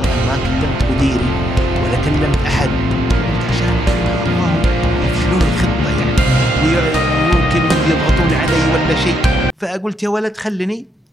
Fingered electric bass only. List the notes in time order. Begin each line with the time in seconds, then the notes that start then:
0.04 F1
0.43 F1
0.80 F1
1.19 F1
1.57 F1
1.97 F1
2.34 F1
2.72 A1
3.10 A#1
3.49 A#1
3.87 A#1
4.26 F2
4.64 A#1
5.03 A#1
5.41 A#1
5.79 D2
6.17 C2
6.56 C2
6.94 C2
7.32 C2
7.70 D2
8.09 C2
8.47 C2
8.85 C2
9.24 C2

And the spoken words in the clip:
طبعا ما كلمت مديري ولا كلمت أحد. وقلت عشان ما أبغاهم يفشلون الخطة يعني. ويمكن يضغطون علي ولا شيء. فقلت يا ولد خلني